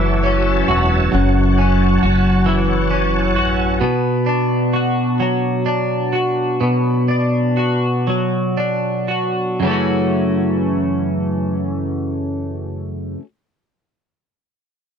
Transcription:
Already playing: F#1 F#2 E3 A3 C#4 F#4 C#5 E5 A5
0.23 C#4
0.68 E1 F#4
1.12 F#1 F#2 F#5
1.59 C#4
2.03 F#1 F#4
2.46 E3
2.91 C#4
3.36 A1 F#4
3.81 B2
4.26 D4
4.73 F#4
5.20 F#3
5.66 D4
6.13 F#4
6.61 B2
7.08 D4
7.57 F#4
8.07 F#3
8.57 D4
9.08 F#4
9.60 F#2 C#3
9.64 E3 A3
9.69 C#4 F#4

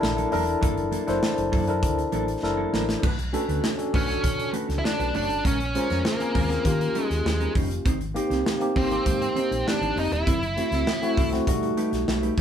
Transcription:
Already playing: D4 E4 A4 A#4
0.02 A#1, muted clean electric guitar stroke, snare
0.17 F#3 A#3 E4 A4, closed hi-hat
0.31 E1 F#3 A#3 D4 E4 A4 A#4, open hi-hat
0.47 muted clean electric guitar stroke, closed hi-hat
0.61 F#1 F#3 A#3 E4 A4, kick, closed hi-hat
0.76 muted clean electric guitar stroke, closed hi-hat
0.91 F#3 A#3 E4 A4, closed hi-hat
1.06 F#1 F#3 A#3 D4 E4 A4 C5, snare, closed hi-hat
1.23 snare
1.37 F#1, muted clean electric guitar stroke, closed hi-hat
1.52 F#2 F#3 A#3 E4 A4, kick, open hi-hat
1.67 D4 E4 A4 A#4, closed hi-hat
1.83 D2, muted clean electric guitar stroke, kick, closed hi-hat
1.98 muted clean electric guitar stroke, closed hi-hat
2.12 A1 F#3 A#3 E4 A4, closed hi-hat
2.28 muted clean electric guitar stroke, closed hi-hat
2.42 F#1 D4 E4 A4 A#4, muted clean electric guitar stroke, snare
2.57 F#3 A#3 E4 A4
2.72 A1 F#3 A#3 E4 A#4, snare
2.88 muted clean electric guitar stroke, snare
3.02 B1 A3 D4 F#4 B4, kick, crash
3.18 muted clean electric guitar stroke, closed hi-hat
3.33 A3 C#4 D4 F#4 A4 B4, closed hi-hat
3.48 D2 A3 D4 F#4 B4, closed hi-hat
3.64 snare
3.78 C#4 D4 F#4 A4, muted clean electric guitar stroke, closed hi-hat
3.93 B1 A3 C#4 D4 F#4 B4, kick, open hi-hat
4.09 D3 C#4 F#4 A4, muted clean electric guitar stroke, snare, closed hi-hat
4.23 B2, muted clean electric guitar stroke, kick, closed hi-hat
4.38 muted clean electric guitar stroke, closed hi-hat
4.53 A3 D4 F#4 B4, closed hi-hat
4.69 C#2, muted clean electric guitar stroke, snare, closed hi-hat
4.79 E4
4.84 D4, muted clean electric guitar stroke, snare
4.99 B1 A3 D4 F#4 B4, closed hi-hat
5.14 F#1 A3 D4 F#4 C#5, open hi-hat
5.30 G1, muted clean electric guitar stroke, closed hi-hat
5.45 A#1 G#3 C#4 F4 A#4, kick, closed hi-hat
5.60 muted clean electric guitar stroke, closed hi-hat
5.75 G#3 C#4 F4 G#4 A#4 C5, closed hi-hat
5.90 F2 G#3 C#4 F4 A#4, snare, closed hi-hat
6.05 A#3, snare
6.20 C4 C#4 F4 G#4, muted clean electric guitar stroke, closed hi-hat
6.35 D#2 G#3 C#4 F4 A#4, kick, open hi-hat
6.50 C4 C#4 F4 G#4, muted clean electric guitar stroke, snare, closed hi-hat
6.65 D#3 A#3 C#4 F4 G4, muted clean electric guitar stroke, kick, closed hi-hat
6.80 muted clean electric guitar stroke, closed hi-hat
6.95 G3 C#4 D#4 A#4, closed hi-hat
7.04 G#3
7.10 D#2, muted clean electric guitar stroke, snare, closed hi-hat
7.25 D#2, muted clean electric guitar stroke, snare
7.40 G3 C#4 D#4 A#4, closed hi-hat
7.55 F1 G3 C#4 D#4 C5, kick, open hi-hat
7.70 muted clean electric guitar stroke, closed hi-hat
7.85 G#1 C4 D#4 G4 C5, kick, closed hi-hat
8.01 muted clean electric guitar stroke, closed hi-hat
8.14 A#3 C4 D#4 G4 C5, closed hi-hat
8.30 C2 C4 D#4 G4 C5, snare, closed hi-hat
8.46 snare
8.60 A#3 C4 D#4 G4, muted clean electric guitar stroke, closed hi-hat
8.76 G#1 C4 D#4 G4 C5, kick, open hi-hat
8.90 A#3 C4 D#4 G4, muted clean electric guitar stroke, closed hi-hat
9.06 G#2, muted clean electric guitar stroke, kick, closed hi-hat
9.22 muted clean electric guitar stroke, closed hi-hat
9.36 C4 D#4 G4 C5, closed hi-hat
9.51 A#1, closed hi-hat
9.67 D4, muted clean electric guitar stroke, snare
9.81 G#1 C4 D#4 G4 C5, closed hi-hat
9.96 F1 C4 D#4 G4 D5, open hi-hat
10.11 D#1 E4, muted clean electric guitar stroke, closed hi-hat
10.27 F#1 C4 E4 A4 C5, kick, closed hi-hat
10.42 muted clean electric guitar stroke, closed hi-hat
10.56 A3 C4 E4 F#4 A4 C5, closed hi-hat
10.71 C#2 C4 E4 A4 C5, snare, closed hi-hat
10.87 snare
11.02 A3 C4 E4 F#4, muted clean electric guitar stroke, closed hi-hat
11.17 C2 C4 E4 A4 C5, kick, open hi-hat
11.32 A3 C4 E4 F#4, muted clean electric guitar stroke, snare, closed hi-hat
11.47 B2 G3 A3 D#4 F#4, muted clean electric guitar stroke, kick, closed hi-hat
11.63 muted clean electric guitar stroke, closed hi-hat
11.77 A3 D#4 G4 B4, closed hi-hat
11.92 B1, muted clean electric guitar stroke, snare, closed hi-hat
12.08 B1, muted clean electric guitar stroke, snare
12.23 A3 D#4 G4 B4, closed hi-hat
12.37 open hi-hat

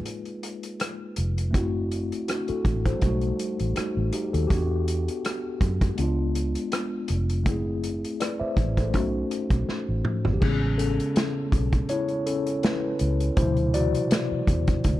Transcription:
Already playing: G#3 A#3 D#4 F4
0.06 closed hi-hat
0.25 closed hi-hat
0.43 closed hi-hat
0.63 closed hi-hat
0.80 cross-stick, closed hi-hat
1.16 F1, closed hi-hat
1.38 closed hi-hat
1.51 F#1 A3 C4 E4, kick, closed hi-hat
1.57 F#4
1.91 closed hi-hat
2.12 closed hi-hat
2.28 D4 F#4, cross-stick, closed hi-hat
2.48 F#4 A4, muted fingered electric bass stroke, closed hi-hat
2.65 A1, kick, closed hi-hat
2.85 A4 C5, kick, closed hi-hat
2.99 B1 G3 A3, kick, closed hi-hat
3.03 D#4 F#4
3.21 closed hi-hat
3.39 closed hi-hat
3.60 A1, closed hi-hat
3.76 D#4 F#4, muted fingered electric bass stroke, cross-stick, closed hi-hat
3.97 A1
4.13 D#4 G4, closed hi-hat
4.33 D#2 F#4 A4, closed hi-hat
4.47 E2 B3 G4, kick, closed hi-hat
4.52 D4 F#4
4.88 closed hi-hat
5.08 closed hi-hat
5.25 cross-stick, closed hi-hat
5.61 F#2, kick, closed hi-hat
5.81 kick, closed hi-hat
5.95 C#2 G#3 B3 D4, closed hi-hat
6.02 F4
6.35 closed hi-hat
6.55 closed hi-hat
6.72 cross-stick, closed hi-hat
7.08 F1, closed hi-hat
7.30 closed hi-hat
7.44 F#1 A3 C4, kick, closed hi-hat
7.48 E4 G#4
7.84 closed hi-hat
8.04 closed hi-hat
8.20 B4 D5, cross-stick, closed hi-hat
8.40 C5 E5, muted fingered electric bass stroke
8.57 A1, kick, closed hi-hat
8.77 A4 C5, kick, closed hi-hat
8.90 A3 C#4, kick, closed hi-hat
8.95 B1 D#4 F#4
9.31 closed hi-hat
9.50 B1, kick, closed hi-hat
9.69 muted fingered electric bass stroke, snare
9.89 A1
10.05 mid tom
10.25 G#1, floor tom
10.33 G4
10.41 A1 C#3 G#3 B3 C#4 G#4, kick, crash
10.78 C#4 A4, closed hi-hat
11.00 closed hi-hat
11.16 snare, closed hi-hat
11.52 B1, kick, closed hi-hat
11.72 kick, closed hi-hat
11.89 E4 C#5, closed hi-hat
12.08 closed hi-hat
12.26 C#4 A4, closed hi-hat
12.47 closed hi-hat
12.63 E4 B4, snare, closed hi-hat
12.99 C#2, closed hi-hat
13.20 closed hi-hat
13.37 D2 B2 C3 E3 F#3 E4 C5, kick, closed hi-hat
13.57 closed hi-hat
13.74 F#4 D5, closed hi-hat
13.95 closed hi-hat
14.11 snare, closed hi-hat
14.32 muted fingered electric bass stroke
14.47 E2, kick, closed hi-hat
14.68 kick, closed hi-hat
14.84 D2, kick, closed hi-hat

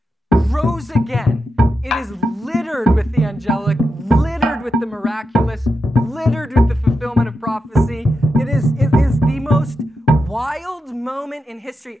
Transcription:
0.32 taiko, taiko high, high woodblock
0.51 taiko high
0.63 taiko low-mid, taiko high
0.83 taiko high
0.95 taiko low-mid, taiko high, high woodblock
1.14 taiko low-mid, taiko high
1.27 taiko low-mid, taiko high
1.47 taiko high
1.59 taiko, taiko low-mid, taiko high, high woodblock
1.91 taiko rim
2.10 taiko high
2.23 taiko high, high woodblock
2.43 taiko high
2.54 taiko high
2.74 taiko high
2.86 taiko, taiko high, high woodblock
3.06 taiko high
3.17 taiko mid, taiko high
3.37 taiko high
3.49 taiko mid, taiko high, high woodblock
3.67 taiko mid, taiko high
3.79 taiko mid, taiko high
3.99 taiko high
4.11 taiko, taiko mid, taiko high, high woodblock
4.42 taiko rim, taiko high
4.61 taiko high
4.74 taiko high, high woodblock
4.92 taiko high
5.04 taiko high
5.23 taiko high
5.35 taiko, taiko low-mid, taiko high, high woodblock
5.66 taiko low-mid, taiko high
5.84 taiko low-mid, taiko high
5.96 taiko low-mid, taiko high, high woodblock
6.15 taiko high
6.26 taiko low-mid, taiko high
6.45 taiko high
6.56 taiko, taiko low-mid, taiko high, high woodblock
6.87 taiko low-mid, taiko high
7.05 taiko high
7.17 taiko low-mid, taiko high, high woodblock
7.35 taiko high
7.47 taiko high
7.65 taiko high
7.76 taiko, taiko low-mid, taiko mid, taiko high, high woodblock
7.95 taiko high
8.05 taiko low-mid, taiko mid
8.23 taiko low-mid, taiko mid, taiko high
8.35 taiko low-mid, taiko mid, taiko high, high woodblock
8.52 taiko low-mid, taiko mid
8.63 taiko low-mid, taiko mid, taiko high
8.81 taiko low-mid, taiko mid, taiko high
8.93 taiko, taiko low-mid, taiko mid, taiko high, high woodblock
9.10 taiko low-mid, taiko mid, taiko high
9.22 taiko low-mid, taiko mid, taiko high, high woodblock
9.39 taiko high
9.51 taiko low-mid, taiko mid, taiko high, high woodblock
9.68 taiko high
9.79 taiko high
9.97 taiko high
10.08 taiko, taiko low-mid, taiko mid, taiko high, high woodblock

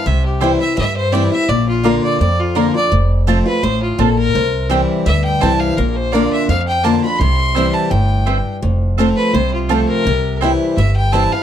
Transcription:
0.06 C2 C3 E5
0.26 G4
0.41 E3 G3 C4 E4 C5 G5
0.60 C4 E4 E5
0.77 G2 E5
0.97 C5
1.12 E3 G3 C4 E4 C5 D5 G5
1.32 C4 E4 E5
1.49 A#1 A#2 D5
1.69 F4
1.83 D3 A#3 D4 F4 A#4 D5 A#5
2.04 D5
2.20 F2 D5
2.40 F4
2.55 D3 A#3 D4 F4 A#4 D5 A#5
2.74 D4 F4 D5
2.92 F1 F2
3.27 F3 A3 C4 F4 C5 A5
3.46 C4 F4 B4
3.63 A1 A2 C5
3.83 F4
3.98 A#1 A#2 C4 F4 A4 C5 A5
4.19 A#4
4.35 C2 C3
4.69 E3 G3 C4 E4 C5 G5
5.06 D2 G2 E5
5.24 G5
5.40 C2 E3 G3 C4 E4 C5 G5 A5
5.60 F5
5.77 A#1 A#2 A#4
5.96 C5
6.12 D3 A#3 D4 F4 D5 A#5
6.33 E5
6.49 F2 F5
6.68 G5
6.83 D3 A#3 D4 F4 D5 A5 A#5
7.04 D4 F4 B5
7.19 C2 C3 C6
7.55 E3 G3 C4 E4 C5 G5
7.74 A5
7.90 G1 A2 G5
8.26 G2 C4 E4 C5 G5
8.62 F1 F2
8.98 F3 A3 C4 F4 C5 A5
9.17 B4
9.34 C2 C3 C5
9.54 F4
9.69 F3 A3 C4 F4 A4 C5 A5
9.89 A#4
10.06 C2 C3
10.41 E3 G3 C4 E4 C5 G5
10.76 G1 G2 E5
10.96 G5
11.12 E3 G3 C4 E4 C5 G5 A5
11.32 C4 E4 F5

